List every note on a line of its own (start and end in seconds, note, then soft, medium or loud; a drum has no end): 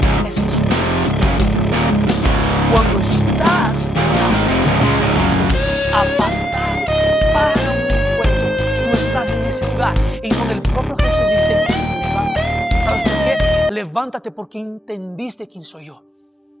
0.02 0.19 C#1 medium
0.02 0.19 C#2 loud
0.02 0.19 G#2 medium
0.02 2.74 F4 medium
0.02 2.74 G#4 medium
0.02 2.74 C#5 medium
0.02 kick loud
0.02 closed hi-hat medium
0.19 muted overdriven electric guitar stroke medium
0.19 muted distorted electric guitar stroke medium
0.19 muted picked electric bass stroke soft
0.37 0.54 C#1 medium
0.37 0.52 C#2 medium
0.37 0.52 G#2 medium
0.37 closed hi-hat medium
0.53 0.71 C#1 medium
0.53 0.70 C#2 medium
0.53 0.70 G#2 medium
0.70 1.04 F1 medium
0.70 1.04 F2 medium
0.70 1.04 C3 medium
0.70 1.05 F3 loud
0.70 snare loud
0.70 closed hi-hat loud
1.05 1.22 C#1 medium
1.05 1.20 C#2 medium
1.05 1.21 G#2 medium
1.05 closed hi-hat medium
1.21 1.39 F#1 medium
1.21 1.37 F#2 medium
1.21 1.37 C#3 loud
1.21 kick loud
1.37 1.56 C#1 medium
1.37 1.53 C#2 medium
1.37 1.54 G#2 medium
1.37 kick medium
1.37 closed hi-hat loud
1.55 1.73 C#1 medium
1.55 1.71 C#2 medium
1.55 1.72 G#2 medium
1.72 1.90 D#1 medium
1.72 1.89 D#2 medium
1.72 1.89 A#2 loud
1.72 closed hi-hat medium
1.90 2.06 C#1 medium
1.90 2.06 C#2 medium
1.90 2.06 G#2 medium
2.07 2.24 C#1 medium
2.07 2.22 C#2 medium
2.07 2.23 G#2 medium
2.07 snare loud
2.07 closed hi-hat loud
2.24 2.73 C#1 medium
2.24 2.75 C#2 medium
2.24 2.75 G#2 medium
2.24 2.75 C#3 loud
2.24 kick loud
2.44 snare soft
2.44 closed hi-hat medium
2.76 2.93 D#1 medium
2.76 2.92 D#2 medium
2.76 2.92 A#2 loud
2.76 5.48 F4 medium
2.76 5.48 G#4 medium
2.76 5.48 C#5 medium
2.76 5.48 F5 medium
2.76 kick loud
2.76 closed hi-hat loud
2.93 3.10 C#1 medium
2.93 3.09 C#2 medium
2.93 3.10 G#2 medium
3.10 3.27 C#1 medium
3.10 3.27 C#2 medium
3.10 3.27 G#2 medium
3.10 closed hi-hat medium
3.28 3.44 C#1 medium
3.28 3.43 C#2 medium
3.28 3.43 G#2 medium
3.44 3.61 C#1 medium
3.44 3.60 C#2 medium
3.44 3.60 G#2 medium
3.44 snare loud
3.44 closed hi-hat medium
3.61 3.94 C#1 medium
3.61 3.89 C#2 medium
3.61 3.89 G#2 medium
3.80 closed hi-hat medium
3.96 4.13 D#1 medium
3.96 4.13 D#2 medium
3.96 4.12 A#2 loud
4.13 4.30 A#1 medium
4.13 4.30 A#2 medium
4.13 4.30 F3 loud
4.13 snare medium
4.30 4.47 G#1 medium
4.30 4.47 G#2 medium
4.30 4.47 D#3 medium
4.30 snare medium
4.48 4.64 F1 medium
4.48 4.64 F2 medium
4.48 4.64 C3 loud
4.64 4.81 C#1 medium
4.64 4.82 C#2 medium
4.64 4.82 G#2 medium
4.64 high tom medium
4.81 4.98 C#2 medium
4.81 4.99 C#3 medium
4.81 4.99 G#3 loud
4.81 mid tom medium
4.99 5.15 C#1 medium
4.99 5.16 C#2 medium
4.99 5.16 G#2 loud
5.16 5.48 F#1 medium
5.16 5.50 F#2 medium
5.16 5.51 C#3 medium
5.16 5.51 F#3 medium
5.16 floor tom medium
5.32 floor tom medium
5.49 5.73 C#1 medium
5.49 kick loud
5.49 crash medium
5.54 6.17 C#5 medium
5.84 6.07 C#1 medium
5.84 closed hi-hat medium
6.18 6.41 C#1 medium
6.18 6.85 F5 medium
6.18 snare loud
6.18 closed hi-hat medium
6.52 6.75 C#1 medium
6.52 closed hi-hat soft
6.87 7.10 C#1 medium
6.87 7.53 D#5 medium
6.87 closed hi-hat medium
7.21 7.44 C#1 medium
7.21 kick medium
7.21 closed hi-hat soft
7.38 closed hi-hat medium
7.55 7.78 A#1 medium
7.55 8.26 C#5 medium
7.55 snare loud
7.55 closed hi-hat medium
7.89 8.12 G1 medium
7.89 kick medium
7.89 closed hi-hat soft
8.24 8.47 G#1 medium
8.24 10.62 C5 medium
8.24 kick loud
8.24 closed hi-hat medium
8.58 8.81 G#1 medium
8.58 closed hi-hat medium
8.76 closed hi-hat soft
8.93 9.15 G#1 medium
8.93 snare medium
8.93 closed hi-hat medium
9.27 9.50 G#1 medium
9.27 closed hi-hat soft
9.62 10.07 G#1 medium
9.62 closed hi-hat medium
9.96 kick medium
9.96 closed hi-hat soft
10.30 10.53 C2 medium
10.30 snare loud
10.30 closed hi-hat medium
10.65 10.87 C#1 medium
10.65 kick medium
10.65 closed hi-hat soft
10.99 11.22 D#1 medium
10.99 11.70 D#5 medium
10.99 kick loud
10.99 closed hi-hat medium
11.34 11.57 D#1 medium
11.34 closed hi-hat medium
11.66 11.91 D#1 medium
11.66 12.36 G5 medium
11.66 snare medium
11.66 closed hi-hat soft
12.02 12.24 D#1 medium
12.02 closed hi-hat medium
12.36 12.59 D#1 medium
12.36 13.11 F5 medium
12.36 closed hi-hat medium
12.71 12.94 D#1 medium
12.71 kick medium
12.71 closed hi-hat soft
12.89 closed hi-hat medium
13.04 13.27 C#2 medium
13.04 snare loud
13.04 closed hi-hat medium
13.11 13.41 D#5 medium
13.40 13.62 D#1 medium
13.40 13.69 D#5 medium
13.40 kick medium
13.40 closed hi-hat medium